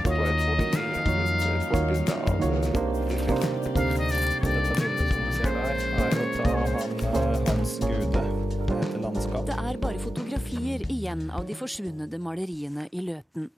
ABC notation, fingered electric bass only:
X:1
M:4/4
L:1/16
Q:"Swing 16ths" 1/4=89
K:Eblyd
V:1 name="Fingered electric bass" clef=bass
E,,4 z2 F,,4 E,,2 z _G,, _D,,2 | C,,4 z2 D,,4 C,,2 z E,, =B,,,2 | B,,,4 z2 C,,2 z B,,, _D,, C,, B,,, z _A,,, D,, | G,,,4 z2 A,,,4 G,,,2 z B,,, =E,,2 |
E,,4 z2 F,,4 E,,2 z _G,, =E,,2 |]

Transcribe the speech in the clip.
Jeg tror det gir et, et, et godt bilde av uh, virkeligheten. Dette bildet som du ser der, er jo da han, eh, Hans Gude. Det heter 'Landskap'. Det er bare fotografier igjen av de forsvunne maleriene i Løten.